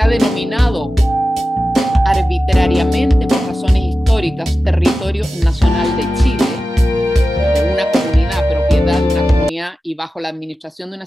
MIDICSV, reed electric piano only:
0, 0, Header, 1, 2, 480
1, 0, Start_track
1, 0, Key_signature, -2, "minor"
1, 0, Tempo, 773196
1, 1568, Time_signature, 4, 2, 24, 8
1, 5893, End_track
2, 0, Start_track
2, 0, Title_t, "Reed electric piano"
2, 0, Program_c, 0, 4
2, 0, Control_c, 0, 64, 127
2, 0, Note_on_c, 0, 52, 70
2, 0, Note_on_c, 0, 60, 63
2, 0, Note_on_c, 0, 62, 70
2, 0, Note_on_c, 0, 69, 76
2, 0, Note_on_c, 0, 71, 55
2, 0, Note_on_c, 0, 79, 61
2, 1540, Note_off_c, 0, 52, 0
2, 1541, Note_off_c, 0, 60, 0
2, 1545, Note_off_c, 0, 62, 0
2, 1547, Note_off_c, 0, 69, 0
2, 1568, Note_on_c, 0, 54, 60
2, 1572, Note_on_c, 0, 60, 59
2, 1574, Note_on_c, 0, 62, 59
2, 1577, Note_off_c, 0, 71, 0
2, 1577, Control_c, 0, 64, 0
2, 1582, Note_off_c, 0, 79, 0
2, 1582, Note_on_c, 0, 69, 70
2, 1673, Control_c, 0, 64, 127
2, 3464, Note_off_c, 0, 54, 0
2, 3465, Note_off_c, 0, 60, 0
2, 3467, Note_off_c, 0, 62, 0
2, 3471, Note_off_c, 0, 69, 0
2, 3485, Note_on_c, 0, 55, 70
2, 3491, Note_on_c, 0, 58, 62
2, 3494, Note_on_c, 0, 65, 62
2, 3495, Control_c, 0, 64, 0
2, 3498, Note_on_c, 0, 81, 82
2, 3606, Control_c, 0, 64, 127
2, 5384, Note_off_c, 0, 55, 0
2, 5386, Note_off_c, 0, 58, 0
2, 5388, Note_off_c, 0, 65, 0
2, 5390, Note_off_c, 0, 81, 0
2, 5403, Note_on_c, 0, 53, 65
2, 5406, Note_on_c, 0, 60, 59
2, 5413, Note_on_c, 0, 62, 62
2, 5417, Note_on_c, 0, 69, 74
2, 5419, Control_c, 0, 64, 0
2, 5519, Control_c, 0, 64, 127
2, 5893, Note_off_c, 0, 53, 0
2, 5893, Note_off_c, 0, 60, 0
2, 5893, Note_off_c, 0, 62, 0
2, 5893, Note_off_c, 0, 69, 0
2, 5893, End_track
0, 0, End_of_file